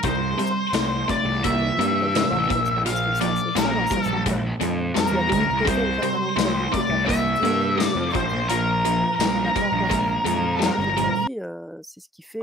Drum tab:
HH |xxxxxxxx|xxxxxxxx|xxxxxxxx|xxxxxxxx|
TB |--x---x-|--x---x-|--x---x-|--x---x-|
SD |--o---o-|--o---o-|--o---o-|--o---o-|
BD |o--oo--o|---oo--o|o--oo--o|---oo---|